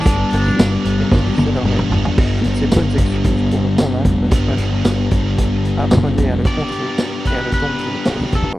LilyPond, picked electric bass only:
\new Staff \with { instrumentName = "Picked electric bass" } { \clef bass \time 4/4 \key g \mixolydian \tempo 4 = 112 g,,8 g,,8 g,,8 g,,8 g,,8 g,,8 g,,8 g,,8 | g,,8 g,,8 g,,8 g,,8 g,,4 g,,8 f,,8 | g,,8 g,,8 g,,8 g,,8 g,,4 g,,8 f,,8 | r1 | }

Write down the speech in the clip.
subterfuges et nous glisse à l'oreille toutes ces bonnes excuses pour nous convaincre de ne pas changer. Apprenez à le contrer et à le dompter pour vivre